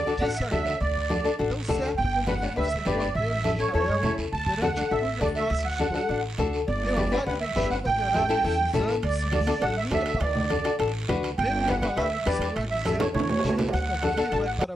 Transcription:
Already playing: D2 D5
0.06 D4 F#4 A4, short guiro
0.21 A1 D4 F#4 A4 F#5, high conga, long guiro
0.37 E5
0.51 D2 D4 F#4 A4 E5, high conga, short guiro
0.66 short guiro
0.80 D2 D5, high conga, long guiro
1.09 D4 F#4 A4, high conga, short guiro
1.24 D4 F#4 A4, short guiro
1.39 A1 D4 F#4 A4, high conga, long guiro
1.68 D2 D4 F#4 A4, high conga, low conga, short guiro
1.83 short guiro
1.98 G1 G5, high conga, long guiro
2.27 D4 G4 B4 F#5, high conga, short guiro
2.42 D4 G4 C#5, short guiro
2.56 D2 D4 G4 B4 E5, high conga, long guiro
2.85 G1 D4 G4 B4 D5, high conga, short guiro
3.00 short guiro
3.15 A1 E5, high conga, long guiro
3.30 E5
3.44 C#4 E4 A4, high conga, short guiro
3.59 C#4 E4 A4 C#5, short guiro
3.74 E2 C#4 E4 A4 C#5, high conga, long guiro
3.88 G2
4.03 F#2 C#4 E4 A4, high conga, low conga, short guiro
4.18 E2, short guiro
4.32 D2 A5, high conga, long guiro
4.62 D4 F#4 A4 F#5, high conga, short guiro
4.76 D4 F#4 A4, short guiro
4.91 A1 D4 F#4 A4 E5, high conga, long guiro
5.20 D2 D4 F#4 A4 D5, high conga, short guiro
5.35 E5, short guiro
5.50 D2, high conga, long guiro
5.65 F#5
5.79 D4 F#4 A4, high conga, short guiro
5.94 D4 F#4 A4 F#5, short guiro
6.09 A1 D4 F#4 A4, high conga, long guiro
6.38 D2 D4 F#4 A4, high conga, low conga, short guiro
6.53 short guiro
6.68 G1 D5, high conga, long guiro
6.97 D4 G4 B4, high conga, short guiro
7.11 D4 G4 B4, short guiro
7.26 D2 D4 G4 B4 F#5, high conga, long guiro
7.41 E5
7.55 G1 D4 G4 B4, high conga, short guiro
7.71 F#5, short guiro
7.85 A1 G5, high conga, long guiro
8.14 C#4 E4 A4, high conga, short guiro
8.29 C#4 E4 A4, short guiro
8.44 E2 C#4 E4 A4, high conga, long guiro
8.73 A1 C#4 E4 A4, high conga, low conga, short guiro
8.88 short guiro
9.02 D2 D5, high conga, high timbale, long guiro
9.32 D4 F#4 A4, high conga, high timbale, short guiro
9.47 D4 F#4 A4, high timbale, short guiro
9.61 A1 D4 F#4 A4 F#5, high conga, high timbale, long guiro
9.77 E5
9.91 D2 D4 F#4 A4 E5, high conga, high timbale, low timbale, short guiro
10.06 high timbale, short guiro
10.20 D2 D5, high conga, high timbale, long guiro
10.35 low conga
10.49 D4 F#4 A4, high conga, high timbale, short guiro
10.64 D4 F#4 A4, high timbale, short guiro
10.79 A1 D4 F#4 A4, high conga, high timbale, long guiro
11.08 D2 D4 F#4 B4, high conga, low conga, high timbale, short guiro
11.23 high timbale, short guiro
11.38 G1 G5, high conga, high timbale, long guiro
11.67 D4 G4 B4 F#5, high conga, high timbale, short guiro
11.81 D4 G4 B4, high timbale, short guiro
11.96 D2 D4 G4 B4 E5, high conga, high timbale, long guiro
12.25 E2 D4 G4 B4 D5, high conga, high timbale, short guiro
12.41 high timbale, short guiro
12.55 A1 E5, high conga, high timbale, long guiro
12.70 E5
12.85 C#4 E4 A4, high conga, high timbale, short guiro
12.99 C#4 E4 A4 C#5, high conga, high timbale, short guiro
13.14 E2 C#4 E4 A4 C#5, low conga, long guiro
13.20 high timbale
13.29 low conga, low timbale
13.39 low timbale
13.43 C#2 C#4 E4 A4, low conga, short guiro
13.49 low timbale
13.58 low conga, low timbale, short guiro
13.68 F#5, low timbale
13.73 D2, high timbale, long guiro
14.02 D4 F#4 A4, high conga, high timbale, short guiro
14.17 D4 F#4 A4, high timbale, short guiro
14.31 A1 D4 F#4 A4 A5, high conga, high timbale, long guiro
14.45 F#5
14.60 D2 D4 F#5, high conga, short guiro

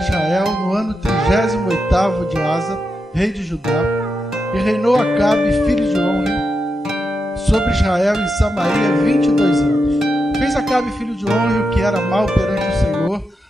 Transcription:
Already playing: F3 D5 G5
0.12 G5
0.46 C6
1.05 A#2 A#4
1.70 C5
2.35 G4
2.95 F4
3.64 A#2 A#4
4.09 G4
4.32 C5
4.95 D3 D5
5.31 D5
5.69 C5
5.95 F5
6.26 G5
6.85 G3
6.89 G5
7.54 F5
8.15 F5
8.57 C4 D4
8.62 F4 G4
8.69 A#4 C5
8.74 D3 D5
9.38 F5
9.78 D5
10.01 G5
10.34 G5
10.67 C6
11.27 A#2 A#4
11.96 C5
12.28 D5
12.57 G3 G5
12.93 D4

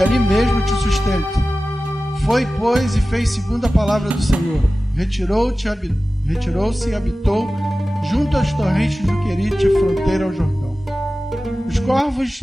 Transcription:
Already playing: G4 G5
0.06 G1, riq
0.95 riq
1.40 D2
1.85 riq
2.30 riq
2.75 G1, riq
3.20 riq
3.65 D2, riq
3.88 riq
4.10 riq
4.33 riq
4.54 G1
5.89 G1
6.35 B3
6.81 A#3
7.24 G2 D4
7.33 D4
7.40 D4
7.48 D4
7.58 D4
7.64 D4
7.71 D4
7.79 D4
7.87 D4
7.96 D4
8.03 D4
8.10 D4
8.14 D2 D4
8.25 D4
8.31 D4
8.39 D4
8.47 D4
8.62 D#4
9.04 G1
9.08 F4
9.51 G4
9.75 F4
9.89 F4
9.97 D#4
10.40 G1
10.87 D4
11.32 A#3
11.37 B3
11.45 A#3
11.74 G2 A#3

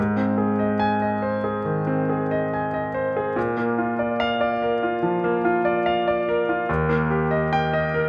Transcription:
Already playing: G#2
0.16 C4
0.38 G#4
0.59 D#5
0.79 G#5
1.02 D#5
1.22 C5
1.44 G#4
1.65 D#3
1.87 C4
2.09 G#4
2.31 D#5
2.54 G#5
2.74 D#5
2.94 C5
3.17 G#4
3.36 A#2
3.57 A#3
3.78 F4
3.99 D5
4.20 F5
4.41 D5
4.62 A#4
4.83 F4
5.03 F3
5.24 A#3
5.45 F4
5.65 D5
5.86 F5
6.08 D5
6.29 A#4
6.49 F4
6.69 D#2
6.89 A#3
7.11 G4
7.31 D#5
7.53 G5
7.73 D#5
7.94 A#4

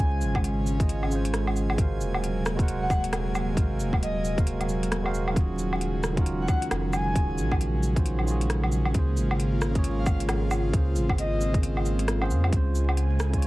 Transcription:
Already playing: C#3 G#3 C5 C#5 G#5
0.00 C#2 G#3 C#4 F4 C5
0.21 G#1, cabasa
0.35 kick, low woodblock
0.44 closed hi-hat
0.67 cabasa
0.78 C#3 G#3 F4, kick, closed hi-hat
0.82 D#5
0.89 closed hi-hat
1.03 low woodblock
1.07 C#3 G#3
1.12 F4 C5, cabasa
1.25 closed hi-hat
1.34 cross-stick, closed hi-hat
1.47 low woodblock
1.56 cabasa
1.70 low woodblock
1.74 G#3 F#4
1.78 G#1 C3 F#3 A#3 A#4 C5 F5, kick, closed hi-hat
2.01 D#1, cabasa
2.15 low woodblock
2.24 closed hi-hat
2.46 cross-stick, cabasa
2.55 G#3 F#4 A#4, kick
2.60 C5 F#5, closed hi-hat
2.68 closed hi-hat
2.81 F#5
2.90 kick, cabasa, low woodblock
3.04 closed hi-hat
3.13 cross-stick, closed hi-hat, low woodblock
3.35 cabasa, low woodblock
3.53 G#1 G#3 F#4, kick
3.57 A#4 C5, closed hi-hat
3.62 F5
3.79 D#1, cabasa
3.93 kick, low woodblock
4.03 D#5, closed hi-hat
4.25 cabasa
4.36 G#3 F#4 A#4 C5, kick, closed hi-hat
4.40 F5
4.47 closed hi-hat
4.61 closed hi-hat, low woodblock
4.69 cabasa
4.83 closed hi-hat
4.92 cross-stick, closed hi-hat
5.03 G#3 F#4 A#4 C5, low woodblock
5.07 F5
5.15 cabasa
5.28 low woodblock
5.32 D#1 D#3 C#4, kick
5.37 C#3 G#3 F4 F#4, closed hi-hat
5.41 G#4
5.59 cabasa
5.73 low woodblock
5.81 closed hi-hat
6.04 cross-stick, cabasa
6.13 D#3 C#4
6.17 F4 F#4, kick, closed hi-hat
6.21 A#4
6.26 closed hi-hat
6.40 F#5
6.48 kick, cabasa, low woodblock
6.62 closed hi-hat
6.71 F1, cross-stick, closed hi-hat, low woodblock
6.93 G#5, cabasa, low woodblock
7.12 D#1 D#3 C#4, kick, closed hi-hat
7.17 F4 F#4 G#4
7.38 A#1, cabasa
7.52 kick, low woodblock
7.61 closed hi-hat
7.83 cabasa
7.95 D#3 C#4 F4 F#4, kick, closed hi-hat
7.99 C5
8.06 closed hi-hat
8.19 low woodblock
8.24 D#3 C#4 F4, cabasa
8.30 F#4 G#4
8.41 closed hi-hat
8.50 cross-stick, closed hi-hat
8.64 low woodblock
8.72 cabasa
8.85 low woodblock
8.90 C#3 A#3 F4, closed hi-hat
8.95 C#2 G#4, kick
8.99 C5
9.17 G#1, cabasa
9.31 low woodblock
9.40 closed hi-hat
9.62 cross-stick, cabasa
9.71 C#3 A#3
9.75 G#4 C#5, kick, closed hi-hat
9.84 closed hi-hat
9.98 F5
10.06 kick, cabasa, low woodblock
10.20 closed hi-hat
10.29 cross-stick, closed hi-hat, low woodblock
10.51 cabasa, low woodblock
10.69 C#3 A#3 C4
10.74 C#2 G#4 C5, kick, closed hi-hat
10.96 G#1, cabasa
11.09 kick, low woodblock
11.18 D#5, closed hi-hat
11.41 cabasa
11.51 C#3 A#3 G#4 D#5, kick, closed hi-hat
11.63 closed hi-hat
11.77 low woodblock
11.86 cabasa
11.99 closed hi-hat
12.08 cross-stick, closed hi-hat
12.20 C#3 A#3 G#4 C5, low woodblock
12.30 F2, cabasa
12.44 low woodblock
12.48 C#3 G#3
12.53 C#2 G#3 F4 G#5, kick, closed hi-hat
12.57 C5
12.75 cabasa
12.89 low woodblock
12.97 closed hi-hat
13.20 cross-stick, cabasa
13.30 C#3 G#3, kick, closed hi-hat
13.35 F4 C#5
13.42 closed hi-hat

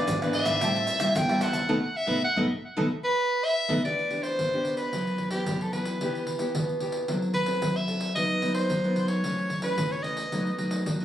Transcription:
Already playing: E3 B3 D4 G#4 B4 D5
0.07 G#2, pandeiro, shaker, surdo
0.22 E3 B3 D4 G#4 B4 D5, pandeiro, tamborim, shaker
0.33 E4 G#4 B4 D5 E5, pandeiro
0.46 G#2 G#4 B4 D5, pandeiro, tamborim, shaker
0.61 A2 G3 C4 E4 G4 C5 E5 A5, pandeiro, tamborim, shaker, surdo
0.75 C5 E5 A5, pandeiro, shaker
0.87 pandeiro, shaker
1.00 G3 A3 C4 E4 C5 E5 A5, pandeiro, tamborim, shaker, surdo
1.15 E2 E3 G5, muted cavaquinho stroke, pandeiro, shaker, surdo
1.29 G3 C4 E4 C5 E5 A5, pandeiro, tamborim, shaker, surdo
1.40 G4 C5 E5 F#5 A5, pandeiro, tamborim, shaker
1.53 C5 E5 A5, pandeiro, shaker, surdo
1.69 B1 A3 B3 D#4 A4 B4 D#5, surdo
1.97 E5
2.07 B1 A3 B3 D#4 A4 B4 D#5, surdo
2.24 F#5
2.36 B1 A3 B3 D#4 A4 B4 D#5, surdo
2.77 B1 A3 B3 D#4 A4 B4 D#5, surdo
3.04 B4
3.45 E5
3.68 B1 A3 B3 D#4 A4 B4 D#5, surdo
3.84 E3 B3 D4 G4 D5, pandeiro, surdo
3.99 pandeiro
4.11 B3 D4 G4, pandeiro
4.23 C5, pandeiro
4.39 B2, pandeiro, surdo
4.53 B3 D4 G4, pandeiro
4.65 pandeiro
4.77 B4, pandeiro
4.93 F#2 E3 B3 E4, pandeiro, surdo
5.07 pandeiro
5.18 pandeiro, surdo
5.31 E3 B3 E4 G4, pandeiro
5.46 F#2, pandeiro, surdo
5.61 A4, pandeiro
5.73 E3 B3 E4 B4, pandeiro
5.85 pandeiro
6.01 E3 B3 E4 G4, pandeiro, surdo
6.15 pandeiro
6.27 pandeiro
6.39 B3 E4 G4, pandeiro
6.55 B2, pandeiro, surdo
6.69 pandeiro
6.80 B3 E4 G4, pandeiro
6.92 pandeiro
7.08 F#3 C4 E4 A4, pandeiro, surdo
7.22 pandeiro
7.34 B4, pandeiro, surdo
7.46 C4 E4 A4, pandeiro
7.62 F#3, pandeiro, surdo
7.76 E5, pandeiro
7.88 C4 E4 A4, pandeiro
8.00 pandeiro
8.15 B2 F#3 B3 D#4 D#5, pandeiro, surdo
8.30 pandeiro
8.42 F#3 B3 D#4, pandeiro
8.54 C5, pandeiro
8.70 F#2, pandeiro, surdo
8.84 F#3 B3 D#4, pandeiro
8.96 pandeiro
9.08 C#5, pandeiro
9.24 F#2 E3 A3 C#4, pandeiro, surdo
9.38 pandeiro
9.50 pandeiro, surdo
9.62 E3 A3 C#4 B4, pandeiro
9.78 C#3, pandeiro, surdo
9.92 C#5, pandeiro
10.03 E3 A3 C#4 D#5, pandeiro
10.17 pandeiro
10.32 B2 F#3 A3 D#4, pandeiro, surdo
10.47 pandeiro
10.58 F#3 A3 D#4, pandeiro
10.71 pandeiro
10.86 F#2, pandeiro, surdo
11.00 F#3 A3, pandeiro

